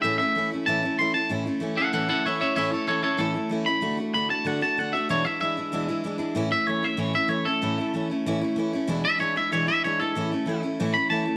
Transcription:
X:1
M:4/4
L:1/8
Q:1/4=190
K:A
V:1 name="Clean electric guitar"
e e2 z a2 =c' a | z3 [Af] [Af] [Af] [ce] [ce] | [ce] [Ac] [Ac] [Ac] A2 z b- | b z b a f a f e |
c e e6 | z e c e c e c A- | A3 z4 z | z e c e c e c A- |
A3 z2 b a2 |]
V:2 name="Steel-string acoustic guitar"
[A,,E,A,CE] [A,CE] [E,A,CE] [A,CE] [A,,E,A,CE] [A,CE] [E,A,CE] [A,CE] | [A,,E,A,CE] [A,CE] [E,A,CE] [A,CE] [A,,E,A,CE] [A,CE] [E,A,CE] [A,CE] | [A,,E,A,CE] [A,CE] [E,A,CE] [A,CE] [A,,E,A,CE] [A,CE] [E,A,CE] [A,CE] | [D,A,DF] [A,DF] [D,A,DF] [A,DF] [D,A,DF] [A,DF] [D,A,DF] [A,DF] |
[E,,B,,E,G,DE] [E,G,DE] [E,G,DE] [E,G,DE] [E,,B,,E,G,DE] [E,G,DE] [E,G,DE] [E,G,DE] | [A,,E,A,CE] [A,CE] [E,A,CE] [A,CE] [A,,E,A,CE] [A,CE] [E,A,CE] [A,CE] | [A,,E,A,CE] [A,CE] [E,A,CE] [A,CE] [A,,E,A,CE] [A,CE] [E,A,CE] [A,CE] | [E,,B,,E,G,DE] [E,DE] [E,G,DE] [E,G,DE] [E,,B,,E,G,DE] [E,G,DE] [E,G,DE] [E,G,DE] |
[A,,E,A,CE] [A,CE] [E,A,CE] [A,CE] [A,,E,A,CE] [A,CE] [E,A,CE] [A,CE] |]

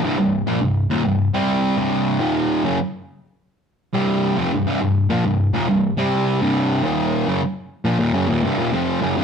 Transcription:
X:1
M:4/4
L:1/16
Q:1/4=104
K:Cphr
V:1 name="Distorted electric guitar" clef=bass
[C,,G,,] [C,,G,,]2 [B,,F,] [C,,G,,]2 [E,,B,,] [C,,G,,]2 [C,G,C]3 [C,,G,,C,]3 [E,,B,,E,]- | [E,,B,,E,]2 [^F,,D,] z8 [C,,G,,C,]3 [=F,,C,] [C,,G,,] | [C,,G,,] [C,,G,,]2 [B,,F,] [C,,G,,]2 [E,,B,,] [C,,G,,]2 [C,G,C]3 [C,,G,,C,]3 [E,,B,,E,]- | [E,,B,,E,]2 [^F,,D,] z3 [B,,=F,] [E,,B,,] [^F,,D,] [E,,B,,] [C,,G,,] [E,,B,,] [=F,,C,F,]2 [^F,,D,] [C,,G,,] |]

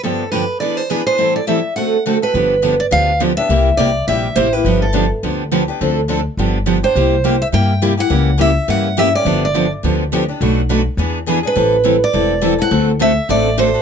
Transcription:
X:1
M:4/4
L:1/8
Q:"Swing" 1/4=208
K:Gmix
V:1 name="Steel-string acoustic guitar"
A2 B2 d c B c- | c d e2 ^f2 z B- | B3 d f2 z e- | e2 d2 e2 c B- |
B A2 z4 z | z6 z c- | c3 e g2 z ^f- | ^f2 e2 f2 e d- |
d d2 z4 z | z6 z B- | B3 d4 ^f- | ^f z e2 d2 c2 |]
V:2 name="Steel-string acoustic guitar"
[G,,D,F,B,DG] z [G,,D,F,B,DG] z [E,B,D^G] z [E,B,DG] [B,DG] | [A,,E,G,CEA] z [A,,E,G,CEA] z [D,A,C^FA] z [D,A,CFA] [CFA] | [D,F,B,DG] z [D,F,B,DG] z [D,F,B,DG] z [D,F,B,DG] [B,DG] | [C,G,_B,EG] z [C,G,B,EG] z [C,G,B,EG] z [C,G,B,EG] [B,EG] |
[D,F,B,DG] z [D,F,B,DG] z [D,F,B,DG] z [D,F,B,DG] [B,DG] | [D,F,CDA] z [D,F,CDA] z [D,F,B,DG] z [D,F,B,DG] [B,DG] | [C,G,_B,EG] z [C,G,B,EG] z [C,G,B,EG] z [C,G,B,EG] [B,EG] | [^C,E,^A,^CG] z [C,E,A,CG] z [C,E,A,CG] z [C,E,A,CG] [A,CG] |
[D,F,B,DG] z [D,F,B,DG] z [D,F,B,DG] z [D,F,B,DG] [B,DG] | [B,,^F,A,D^F] z [B,,F,A,DF] z [E,B,D^G] z [E,B,DG] [B,DG] | [E,G,CEA] z [E,G,CEA] z [E,G,CEA] z [E,G,CEA] [CEA] | [D,A,C^FA] z [D,A,CFA] z [D,A,CFA] z [D,A,CFA] [CFA] |]
V:3 name="Steel-string acoustic guitar"
[G,,D,F,B,DG] z [G,,D,F,B,DG] z [E,B,D^GB] z [E,B,DGB] z | [A,,E,G,CEA] z [A,,E,G,CEA] z [D,A,C^FA] z [D,A,CFA] z | [D,F,B,DG] z [D,F,B,DG] z [D,F,B,DG] z [D,F,B,DG] z | [C,G,_B,EG] z [C,G,B,EG] z [C,G,B,EG] z [C,G,B,EG] z |
[D,F,B,DG] z [D,F,B,DG] z [D,F,B,DG] z [D,F,B,DG] z | [D,F,CDA] z [D,F,CDA] z [D,F,B,DG] z [D,F,B,DG] z | [C,G,_B,EG] z [C,G,B,EG] z [C,G,B,EG] z [C,G,B,EG] z | [^C,G,^A,EG] z [C,G,A,EG] z [C,G,A,EG] z [C,G,A,EG] z |
[D,F,B,DG] z [D,F,B,DG] z [D,F,B,DG] z [D,F,B,DG] z | [B,,^F,A,D^FB] z [B,,F,A,DFB] z [E,B,D^GB] z [E,B,DGB] z | [E,G,CEA] z [E,G,CEA] z [E,G,CEA] z [E,G,CEA] z | [D,A,C^FA] z [D,A,CFA] z [D,A,CFA] z [D,A,CFA] z |]
V:4 name="Upright bass" clef=bass
z8 | z8 | G,,,4 D,,4 | C,,2 C,,2 _B,,,2 A,,,2 |
G,,,4 D,,4 | D,,4 G,,,4 | C,,4 G,,4 | ^C,,4 G,,4 |
G,,,4 D,,4 | B,,,4 E,,4 | A,,,4 E,,,4 | D,,4 A,,,4 |]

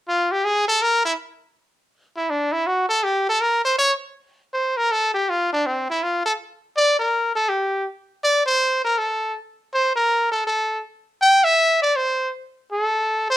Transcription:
X:1
M:4/4
L:1/8
Q:"Swing" 1/4=162
K:Aphr
V:1 name="Trumpet"
F G _A =A B E z2 | z3 E D E _G A | G A B c _d z3 | c B A G F D C E |
F A z2 d B2 A | G2 z2 d c2 B | A2 z2 c B2 A | A2 z2 g e2 d |
c2 z2 A3 c |]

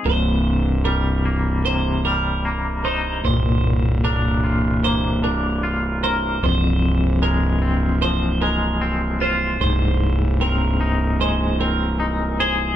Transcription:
X:1
M:4/4
L:1/8
Q:1/4=75
K:Cm
V:1 name="Clean electric guitar"
c2 B2 c B2 c | c2 B2 c B2 c | c2 B2 c B2 c | c2 B2 c B2 c |]
V:2 name="Clean electric guitar"
C,,2 G, B, C, G, B, E | B,,2 D F B, D F B | F,,2 A, C F, A, C F | A,,2 C E A, C E A |]
V:3 name="Fingered electric bass" clef=bass
C,,,8 | C,,,8 | C,,,8 | C,,,8 |]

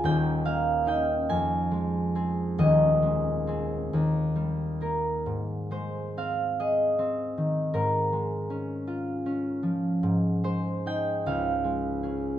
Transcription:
X:1
M:6/8
L:1/8
Q:3/8=48
K:Ab
V:1 name="Harp"
g f g a3 | e6- | e c f e3 | B6 |
z c g f3 |]
V:2 name="Harp"
[E,,,E,,] B, [DE] F,, A, [CA] | [E,,,E,,] A, [CA] E,, G, [B,B] | A,, A, C A C E, | A,, A, D F D F, |
A,, A, [EA] D,, A, [DA] |]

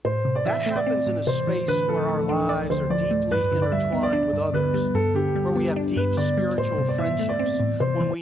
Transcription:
X:1
M:4/4
L:1/16
Q:1/4=147
K:Am
V:1 name="Grand piano"
c3 d e3 d4- d c4 | B2 A6 z2 c2 d4 | B3 d e3 d4- d B4 | A2 G6 z2 B2 d4 |
c3 d e3 d4- d c4 |]
V:2 name="Ambient pad" clef=bass
[A,,E,C]16 | [D,,F,]16 | [G,,D,B,]16- | [G,,D,B,]16 |
[A,,E,C]16 |]
V:3 name="Synth pluck" clef=bass
A,,2 C,2 E,2 A,2 C2 A,,2 C,2 E,2 | D,2 F,2 A,2 D2 d2 D,2 F,2 A,2 | G,,2 D,2 G,2 B,2 D2 G,,2 D,2 G,2 | G,,2 D,2 G,2 B,2 D2 G,,2 D,2 G,2 |
A,,2 C,2 E,2 A,2 C2 A,,2 C,2 E,2 |]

